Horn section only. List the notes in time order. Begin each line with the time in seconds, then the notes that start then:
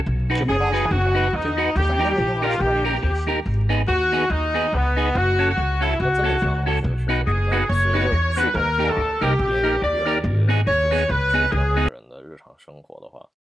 0.49 G#4
0.91 F#4
1.34 D#4
1.77 G4
2.09 G4
2.44 F4
2.60 G4
3.88 F#4
4.31 D#4
4.75 B3
5.17 F#4
5.50 F#4
5.83 E4
6.01 F#4
7.27 G#4
7.70 C#5
8.38 B4
8.56 A#4
8.90 A4
9.23 G4
9.41 G4
9.83 D5
10.68 C#5
11.10 B4
11.52 G#4